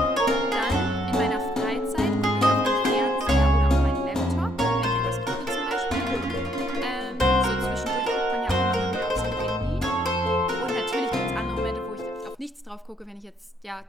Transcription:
Already playing: C4 C#4 F4 C5 D#5
0.16 A#4 C#5
0.27 C4 C#4 F4 A#4, riq
0.52 F4 G#4
0.62 G#4 C5
0.70 F#2 F#3 A4, riq
0.74 F#4
1.13 C#4 F#4 A4, riq
1.56 C#4 F#4 A4, riq
1.98 G#2 G#3, riq
2.23 F4 G#4
2.41 F#4 G#4 C5 D#5, riq
2.65 G#4 C5
2.84 F#4 G#4 C5, riq
3.21 C5 D#5
3.26 C#2 C#3 G#4 C#5, riq
3.70 C#4 D#4 F4, riq
3.95 riq
4.14 F2 F3, riq
4.58 A#1 A#3 A#4 C#5, riq
4.83 F4 C5, riq
5.03 F4 A#4 C#5, riq
5.27 F#4 A#4, riq
5.47 F4 A4 A#4 C#5
5.71 F#4 A#4, riq
5.90 F2 A#3 C#4 F4, riq
6.00 C#4 F4
6.07 C#4 F4
6.15 C#4 F4, riq
6.22 C#4 F4
6.30 C#4 F4 A#4
6.34 F4 C#5, riq
6.39 C#4
6.45 C#4 F4
6.53 C#4 F4
6.58 F4, riq
6.63 C#4
6.68 C#4 F4
6.75 C#4 F4 A#4 C#5
6.82 C#4 F4
7.01 riq
7.20 C2 C4 F#4 C5, riq
7.44 F#4 A#4, riq
7.62 F#4 C5 D#5, riq
7.86 F4 A4, riq
8.06 F#4 A#4 C5 D#5
8.30 riq
8.48 F#2 C4 F#4 C5, riq
8.72 F#4 A#4, riq
8.93 F#4 C5 D#5
9.02 A4 C5
9.10 A4 C5
9.15 A#1 A4 C5, riq
9.24 A4 C5
9.32 A4 C5
9.36 A1 F#4 A4 C5 D#5, riq
9.48 A4 C5
9.61 F#1
9.81 F2 F3 A4 C#5, riq
10.06 A4 C5
10.25 F4 A4 C5, riq
10.48 F#4 A#4, riq
10.68 F4 A4 C5
10.92 F#4 A#4, riq
11.11 C2 F3 C4 F4, riq
11.37 riq
11.56 F4 A4 C5, riq
11.98 F4 A4 C5
12.22 riq

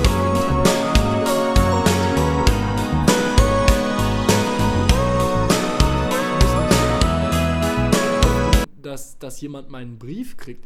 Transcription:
Already playing: B3 G#4
0.04 F#2 F#3 A#3 C#4 F#4 C#5 F#5 C#6, kick, closed hi-hat
0.34 F#3 A#3 C#4 F#4 A#4, closed hi-hat
0.50 C#2
0.64 A#3 C#4 F#4 C#5 D#5 D#6, snare, closed hi-hat, tambourine
0.94 G#2 F#3 A#3 C#4 F#4 G#4, kick, closed hi-hat
1.25 A#3 C#4 F#4 C#5 D#5 C#6, closed hi-hat
1.55 F#2 F#3 A#3 C#4 F#4 C#5, kick, closed hi-hat
1.72 A#4 A#5
1.86 F#2 A#3 C#4 F#4 G#4, snare, closed hi-hat, tambourine
2.16 D#2 F#3 A#3 C#4 F#4 B4 C#5 B5, closed hi-hat
2.46 G#1 D#3 G#3 B3 D#4 B4 D#5 G#5 D#6, kick, closed hi-hat
2.77 D#3 G#3 B3 D#4 B4, closed hi-hat
2.92 D#2
3.07 G#3 B3 D#4 B4 B5, snare, closed hi-hat, tambourine
3.37 G#1 D#3 G#3 B3 D#4 B4 C#5 C#6, kick, closed hi-hat
3.68 G#3 B3 D#4 B4, kick, closed hi-hat
3.98 G#1 D#3 G#3 B3 D#4 F#4, closed hi-hat
4.28 G#2 G#3 B3 D#4 G#4 B4 B5, snare, closed hi-hat, tambourine
4.59 G#1 D#3 G#3 B3 D#4 B4, closed hi-hat
4.74 F#1
4.89 B1 F#3 B3 D#4 A4 B4 C#5 F#5 A5 C#6, kick, closed hi-hat
5.19 F#3 B3 D#4 A4, closed hi-hat
5.35 A1
5.50 F#3 A3 B3 D#4 B4 D#5 D#6, snare, closed hi-hat, tambourine
5.80 C#2 F#3 B3 D#4 A4, kick, closed hi-hat
6.10 F#3 A3 B3 D#4 A4 C#5 C#6, closed hi-hat
6.41 B1 F#3 B3 D#4 A4, kick, closed hi-hat
6.56 D#5 D#6
6.71 B1 F#3 B3 D#4 A4, snare, closed hi-hat, tambourine
7.01 E2 E3 G#3 B3 E4 B4 E5 G#5 E6, kick, closed hi-hat
7.32 E2 E3 G#4, closed hi-hat
7.61 G#3 B3 E4 G#4, closed hi-hat
7.77 B1
7.92 G#3 B3 E4 B4 C#5 C#6, snare, closed hi-hat, tambourine
8.22 B1 G#3 B3 E4 A#4 B4 B5, kick, closed hi-hat
8.52 G#3 B3 E4 B4, kick, closed hi-hat

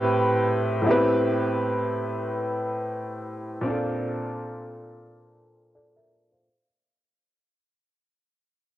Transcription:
Already playing: A2 C4 E4 G4 B4
0.82 A2 B3
0.87 C4 E4 G4
0.91 B4
3.61 A#2 C4
3.65 D4 F4
3.70 A4
5.75 A4 D5
5.96 A#4 E5
6.31 C5 F5

